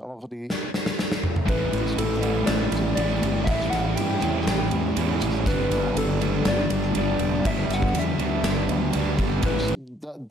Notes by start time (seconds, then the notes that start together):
0.50 snare
0.74 snare
0.86 snare
0.99 snare
1.12 snare
1.23 mid tom
1.36 mid tom
1.46 A1 A2 E3 G3 A3 C#4 E4 B4, kick, ride
1.73 A1, ride
1.98 A1 A4, ride
2.21 A2 E3 G3 A3 C#4 E4, ride
2.46 A1 D5, snare, ride
2.72 A1, ride
2.96 A1 A2 E3 G3 C#4 D5, ride
3.00 A3 E4
3.22 G1, ride
3.45 A1 A2 E3 G3 C#4 E5, kick, ride
3.50 A3 E4
3.70 A1 F#5, snare, ride
3.95 G2 G5, ride
4.20 E2 E3 G3 A3 C#4 E4, ride
4.24 A2
4.47 A1, snare, ride
4.71 E2, ride
4.95 E2 A2 E3 G3 A3 C#4 E4, ride
5.22 A1, ride
5.45 G1 G2 D3 G3 B3 D4 B4, kick, ride
5.70 G1, snare, ride
5.95 G1 A4, ride
6.21 G2 D3 G3 B3 D4, ride
6.45 G1 D5, snare, ride
6.70 G1, ride
6.95 G1 G2 D3 G3 B3 D4 D5, ride
7.19 E1, ride
7.45 G1 G2 D3 G3 B3 E5, kick, ride
7.49 D4
7.68 G1, ride
7.74 F#5
7.82 kick
7.93 E2, ride
7.99 E5
8.18 D2 D3 G3 B3 D4, ride
8.23 G2
8.43 G1, snare, ride
8.68 D2, ride
8.93 D2 G2 D3 G3 B3 D4, ride
9.18 G1, kick, ride
9.42 A1 A2 E3 G3 A3 C#4 B4, kick, ride
9.46 E4
9.68 A1, ride